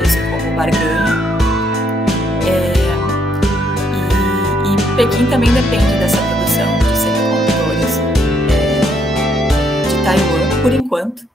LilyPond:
<<
  \new Staff \with { instrumentName = "Lead electric guitar" } { \time 4/4 \key a \minor \tempo 4 = 89 r1 | r1 | r8 d''8 e''4 d''8 c''4 r8 | r8 d''8 e''4 d''8 c''4 r8 | }
  \new Staff \with { instrumentName = "Twelve-string acoustic guitar" } { \time 4/4 \key a \minor <a, e a c' e' b'>4 <a c' e' b'>8 <a c' e' b'>8 <a c' e' b'>4 <a c' e' b'>8 <a c' e' b'>8 | <g d' g' b'>4 <g d' g' b'>8 <d' g' b'>8 <g d' g' b'>4 <g d' g' b'>8 <d' g' b'>8 | <a, e a c' e' b'>4 <a c' e' b'>8 <a c' e' b'>8 <a c' e'>4 <a c' e'>8 <a c' e' b'>8 | <d a c' g' a'>4 <a c' g' a'>8 <c' g' a'>8 <a c' g' a'>4 <a c' g' a'>8 <c' g' a'>8 | }
  \new Staff \with { instrumentName = "Clean electric guitar" } { \time 4/4 \key a \minor a,8 c'8 b'8 e'8 b'8 c'8 e'8 a8 | g8 d'8 b'8 b8 b'8 d'8 b8 g8 | a,8 c'8 b'8 e'8 b'8 c'8 e'8 a8 | d8 c'8 a'8 g'8 a'8 c'8 g'8 d8 | }
  \new Staff \with { instrumentName = "Picked electric bass" } { \clef bass \time 4/4 \key a \minor a,,4 a,,8 a,,8 a,4 a,,8 fis,,8 | g,,4 g,,8 g,,8 g,8 g,,8 g,,8 gis,,8 | a,,4 a,,8 a,,8 a,4 a,,8 e,8 | d,4 d,8 d,8 d8 d,8 d,8 g,,8 | }
  \new DrumStaff \with { instrumentName = "Drums" } \drummode { \time 4/4 <hh bd>8 hh8 <hh sn>8 hh8 <hh bd>8 hh8 <hh sn>8 hh8 | <hh bd>8 hh8 <hh bd sn>8 hh8 <hh bd>8 hh8 <hh sn>8 hh8 | <cymc bd>8 <hh bd>8 <hh sn>8 hh8 <hh bd>8 hh8 <hh sn>8 hh8 | <hh bd>8 <hh bd>8 <hh sn>8 hh8 <hh bd>8 hh8 <hh sn>8 hh8 | }
>>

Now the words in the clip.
isso como barganha. É, e, e, Pequim também depende dessa produção de semicondutores é, é, de Taiwan, por enquanto,